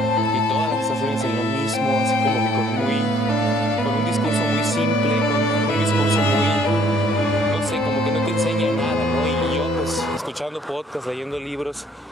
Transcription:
Already playing: cello A2, viola C4, violin C5 A5
0.17 viola E4, violin A4
0.70 cello A2, viola C4, violin C5
1.21 viola E4, violin A4 E5
1.74 cello A2, viola C4, violin C5 G5
2.27 viola E4, violin A4
2.78 cello A2, viola B3, violin B4 F5
3.28 viola D4, violin A4
3.78 cello A2, viola B3, violin B4
4.24 viola D4, violin A4 E5
4.73 cello A2, viola B3, violin B4 D5
5.21 viola D4, violin A4
5.69 cello G#2, viola E4, violin B4 E5
6.16 viola D4, violin G#4
6.64 cello G#2, viola E4, violin B4 D5
7.16 viola D4, violin G#4
7.68 cello A2, viola C4, violin A4 C5
8.22 viola E4, violin C5
8.79 cello E2, viola B3, violin G#4 C5
9.40 viola E4, violin B4
9.97 cello E2, viola B3, violin G#4 B4

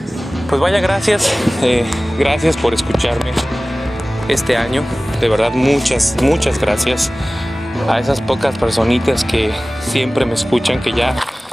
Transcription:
Already playing: overdriven electric guitar E2 B2, fingered electric bass G#2, tonewheel organ G#3 B3 E4 G#4
0.14 overdriven electric guitar E2 B2, snare
0.31 fingered electric bass E2, overdriven electric guitar E2 C#3, snare
0.50 mid tom
0.67 overdriven electric guitar E2 C#3, floor tom
0.77 snare
0.84 overdriven electric guitar A2 E3 A3, fingered electric bass A2, tonewheel organ A3 C#4 E4 A4, kick, crash
1.20 electric slide guitar G4 C5
1.37 fingered electric bass F#2, electric slide guitar G4 C5, snare, open hi-hat
1.57 electric slide guitar G4 C5
1.73 electric slide guitar E4 A4, kick
1.91 fingered electric bass E2, electric slide guitar E4 A4, open hi-hat
2.12 electric slide guitar E4 A4
2.26 overdriven electric guitar A2 E3 A3, electric slide guitar E4, kick
2.43 fingered electric bass D2, overdriven electric guitar A2 E3 A3, snare, open hi-hat
2.79 kick
2.97 fingered electric bass C#2, overdriven electric guitar A2 E3 A3, kick, open hi-hat
3.34 electric slide guitar G4 C5
3.50 fingered electric bass B1, electric slide guitar G4 C5, snare, open hi-hat
3.69 electric slide guitar G4 C5
3.86 electric slide guitar E4 A4, kick
4.03 fingered electric bass A1, electric slide guitar E4 A4, open hi-hat
4.21 electric slide guitar E4 A4
4.38 overdriven electric guitar A2 E3 A3, electric slide guitar E4, kick
4.54 fingered electric bass G1, overdriven electric guitar A2 E3 A3, snare, open hi-hat
4.75 snare
4.91 kick
5.07 fingered electric bass A1, overdriven electric guitar A2 E3 A3, tonewheel organ A3 C#4 E4, kick, open hi-hat
5.45 electric slide guitar A5
5.61 fingered electric bass B1, electric slide guitar F#5, snare, open hi-hat
5.81 electric slide guitar E5
5.97 electric slide guitar C#5, kick
6.14 fingered electric bass C#2, electric slide guitar B4, open hi-hat
6.34 electric slide guitar A4
6.49 overdriven electric guitar A2 E3 A3, electric slide guitar F#4, kick
6.67 fingered electric bass D2, overdriven electric guitar A2 E3 A3, electric slide guitar E4, snare, open hi-hat
6.86 electric slide guitar E4, snare
7.03 kick
7.20 fingered electric bass E2, overdriven electric guitar A2 E3 A3, kick, open hi-hat
7.73 fingered electric bass A2, snare, open hi-hat
8.09 kick
8.26 fingered electric bass F#2, open hi-hat
8.61 overdriven electric guitar A2 E3 A3, kick
8.79 fingered electric bass E2, overdriven electric guitar A2 E3 A3, snare, open hi-hat
9.00 snare
9.15 electric slide guitar E5 G5, kick
9.31 fingered electric bass D2, overdriven electric guitar D3 A3 D4, tonewheel organ A3 D4 F#4 A4, electric slide guitar C5 E5, kick, open hi-hat
9.50 electric slide guitar A4 D5
9.67 electric slide guitar D5
9.85 fingered electric bass A2, snare, open hi-hat
10.21 kick
10.38 fingered electric bass F#2, open hi-hat
10.74 overdriven electric guitar D3 A3 D4, kick
10.91 fingered electric bass C#2, overdriven electric guitar D3 A3 D4, snare, open hi-hat

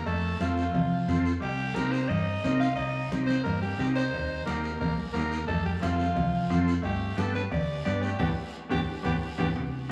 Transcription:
0.06 fingered electric bass F2, clean electric guitar A3, alto saxophone A4, cowbell, high conga, long guiro
0.39 fingered electric bass F2, clean electric guitar F3, transistor combo organ C4 F4 A4, alto saxophone F4, cowbell, high conga, short guiro
0.58 short guiro
0.74 fingered electric bass C2, cowbell, high conga, low conga, long guiro
1.08 fingered electric bass F2, transistor combo organ C4 F4 A4, cowbell, high conga, low conga, short guiro
1.26 short guiro
1.40 fingered electric bass C2, clean electric guitar G3, alto saxophone G4, cowbell, high conga, long guiro
1.74 fingered electric bass C2, clean electric guitar A#3, transistor combo organ C4 D#4 G4, alto saxophone A#4, cowbell, high conga, short guiro
1.92 clean electric guitar C4, alto saxophone C5, short guiro
2.09 fingered electric bass G2, clean electric guitar D#4, alto saxophone D#5, cowbell, high conga, low conga, long guiro
2.43 fingered electric bass C2, transistor combo organ C4 D#4 A#4, cowbell, high conga, low timbale, short guiro
2.60 clean electric guitar F4, alto saxophone F5, short guiro
2.76 fingered electric bass C2, clean electric guitar D#4, alto saxophone D#5, cowbell, high conga, long guiro
3.11 fingered electric bass C2, transistor combo organ C4 D#4 G4, cowbell, high conga, short guiro
3.27 clean electric guitar C4, alto saxophone C5, high conga, short guiro
3.44 fingered electric bass G2, clean electric guitar A#3, alto saxophone A#4, cowbell, high conga, low conga, long guiro
3.61 clean electric guitar G3, alto saxophone G4, high conga
3.78 fingered electric bass C2, clean electric guitar G3, transistor combo organ C4 D#4 G4, alto saxophone G4, cowbell, high conga, short guiro
3.94 clean electric guitar D#4, alto saxophone C5, short guiro
4.13 fingered electric bass D#2, bombo low, cowbell, high conga, long guiro
4.46 fingered electric bass D#2, clean electric guitar A#3, transistor combo organ A#3 D#4 G4, alto saxophone A#4, bombo rim, cowbell, high conga, short guiro
4.64 short guiro
4.79 fingered electric bass A#1, clean electric guitar A#3, alto saxophone A#4, bombo low, cowbell, high conga, low conga, long guiro
4.98 high conga
5.13 fingered electric bass D#2, clean electric guitar A#3, transistor combo organ A#3 D#4 G4, alto saxophone A#4, bombo rim, cowbell, high conga, low timbale, short guiro
5.32 short guiro
5.47 fingered electric bass F2, clean electric guitar A3, alto saxophone A4, bombo low, cowbell, high conga, low conga, long guiro
5.64 clean electric guitar G3, alto saxophone G4
5.80 fingered electric bass F2, clean electric guitar F3, transistor combo organ C4 F4 A4, alto saxophone F4, bombo rim, cowbell, high conga, short guiro
5.99 high conga, short guiro
6.16 fingered electric bass C2, bombo low, cowbell, high conga, low conga, long guiro
6.50 fingered electric bass F2, transistor combo organ C4 F4 A4, bombo rim, cowbell, high conga, low conga, short guiro
6.68 short guiro
6.82 fingered electric bass G2, clean electric guitar A3, alto saxophone G4, bombo low, cowbell, high conga, long guiro
7.17 fingered electric bass G2, transistor combo organ B3 D4 G4, clean electric guitar D4, alto saxophone A4, bombo rim, cowbell, high conga, short guiro
7.35 clean electric guitar D4, alto saxophone B4, high conga, short guiro
7.51 fingered electric bass D2, clean electric guitar G4, alto saxophone D5, bombo low, bombo rim, cowbell, high conga, low conga, long guiro
7.85 fingered electric bass G2, transistor combo organ B3 D4 G4, clean electric guitar G4, alto saxophone D5, bombo rim, cowbell, high conga, short guiro
8.02 clean electric guitar A3, alto saxophone G4, short guiro
8.19 fingered electric bass G1, clean electric guitar A3 B3 D4, transistor combo organ B3 D4 G4, alto saxophone G4, bombo low, low conga, high timbale, long guiro
8.70 fingered electric bass G1, clean electric guitar A3 B3 D4, transistor combo organ B3 D4 G4, alto saxophone G4, bombo low, low conga, high timbale, long guiro
9.03 fingered electric bass G1, clean electric guitar A3 B3 D4, transistor combo organ B3 D4 G4, alto saxophone G4, bombo low, low conga, high timbale, long guiro
9.38 fingered electric bass G1, clean electric guitar A3 B3 D4, transistor combo organ B3 D4 G4, alto saxophone G4, bombo low, low conga, high timbale, long guiro
9.56 fingered electric bass C2, bombo low, bombo rim, low conga, high timbale, long guiro

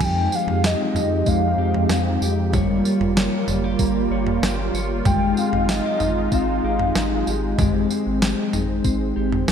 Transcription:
Already playing: clean electric guitar D#4
0.00 analog synth bass F2, clean electric guitar F3 G4, analog synth pad F3 G#3 C4 D#4 G4, kick, floor tom, crash, tambourine
0.04 soft synth lead G5
0.32 clean electric guitar G#3, soft synth lead F5, tambourine
0.47 analog synth bass F2, floor tom
0.64 clean electric guitar G4, soft synth lead D#5, snare, tambourine
0.95 analog synth bass F2, clean electric guitar D#4, floor tom, tambourine
1.26 analog synth bass F2, clean electric guitar G#3, soft synth lead F5, kick, tambourine
1.58 analog synth bass F2, clean electric guitar G4
1.74 floor tom
1.89 analog synth bass F2, clean electric guitar D#4, snare, tambourine
2.22 analog synth bass F2, clean electric guitar G4, tambourine
2.52 analog synth bass G1, analog synth pad G3 A#3 F4, clean electric guitar G3 C#5, kick, floor tom, tambourine
2.85 clean electric guitar F4, tambourine
3.00 analog synth bass G1, floor tom
3.16 clean electric guitar C#5, snare, tambourine
3.48 analog synth bass G1, clean electric guitar F4, floor tom, tambourine
3.64 clean electric guitar G4
3.79 analog synth bass G1, clean electric guitar A#3, kick, tambourine
4.10 analog synth bass G1, clean electric guitar C#5
4.27 floor tom
4.42 analog synth bass G1, clean electric guitar G4, snare, tambourine
4.74 analog synth bass G1, clean electric guitar C#5, tambourine
5.05 analog synth bass G#1, analog synth pad G#3 D#4, clean electric guitar G#3 G4, soft synth lead G5, kick, floor tom, tambourine
5.37 clean electric guitar C4, soft synth lead F5, tambourine
5.53 analog synth bass G#1, floor tom
5.69 clean electric guitar F4, soft synth lead D#5, snare, tambourine
5.85 clean electric guitar G4
6.00 analog synth bass G#1, clean electric guitar D#4, floor tom, tambourine
6.32 analog synth bass G#1, clean electric guitar C4, soft synth lead F5, kick, tambourine
6.64 analog synth bass G#1, clean electric guitar G4
6.79 floor tom
6.95 analog synth bass G#1, clean electric guitar D#4, snare, tambourine
7.27 analog synth bass G#1, clean electric guitar G4, tambourine
7.58 analog synth bass G#1, clean electric guitar G#3 G4, analog synth pad C4, kick, floor tom, tambourine
7.90 clean electric guitar C4, tambourine
8.07 analog synth bass G#1
8.22 clean electric guitar G4, snare, tambourine
8.53 analog synth bass G#1, clean electric guitar D#4, floor tom, tambourine
8.84 analog synth bass G#1, clean electric guitar C4, kick, tambourine
9.16 analog synth bass G#1, clean electric guitar G4
9.32 floor tom
9.48 analog synth bass G#1, clean electric guitar D#4, snare, tambourine

